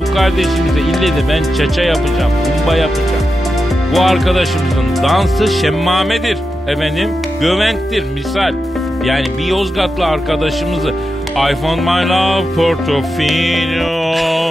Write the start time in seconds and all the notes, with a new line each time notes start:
Already playing: C2 C3 E3 G3 E4 G4
0.06 closed hi-hat
0.18 C4, kick, closed hi-hat
0.43 E4, closed hi-hat
0.56 closed hi-hat
0.69 C4, kick, closed hi-hat
0.94 C4, closed hi-hat
1.07 closed hi-hat
1.19 G4, kick, closed hi-hat
1.44 closed hi-hat
1.57 closed hi-hat
1.69 A#1 D3 G3 A#3 D4 F4, kick, closed hi-hat
1.95 F4, closed hi-hat
2.07 closed hi-hat
2.20 D4, kick, closed hi-hat
2.45 D4, closed hi-hat
2.58 closed hi-hat
2.70 G4, kick, closed hi-hat
2.95 closed hi-hat
3.08 closed hi-hat
3.20 D4, kick, closed hi-hat
3.45 F4, closed hi-hat
3.58 closed hi-hat
3.70 F2 C3 F3 C4, kick, closed hi-hat
3.95 C4, closed hi-hat
4.08 closed hi-hat
4.20 G4, kick, closed hi-hat
4.45 closed hi-hat
4.58 closed hi-hat
4.70 C4, kick, closed hi-hat
4.96 F5, closed hi-hat
5.08 closed hi-hat
5.22 G4, kick, closed hi-hat
5.47 G4, closed hi-hat
5.60 closed hi-hat
5.72 D2 D3 F3 A3 D4 E4
5.98 D4
6.23 F4
6.74 D4
6.99 E4
7.24 D4, finger snap
7.49 D4
7.74 C2 C3 E3 G3 G4
8.25 C4
8.50 E4
8.75 C4
9.01 C4
9.25 G4, finger snap
9.76 A#1 D3 A#3 D4 F4
10.02 F4
10.27 D4
10.52 D4
10.78 G4
11.27 D4, finger snap
11.53 F4
11.78 F2 C3 F3 C4 F4
12.03 C4
12.28 G4
12.79 C4
13.04 F4
13.29 C4, finger snap
13.54 C4
13.79 D2 D3 F3 A3 D4 E4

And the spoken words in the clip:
Bu kardeşimize ille de ben çaça yapacağım. Rumba yapacağım. Bu arkadaşımızın dansı şemmamedir. Efendim göventtir misal. Yani bir Yozgatlı arkadaşımızı I found my love Portofino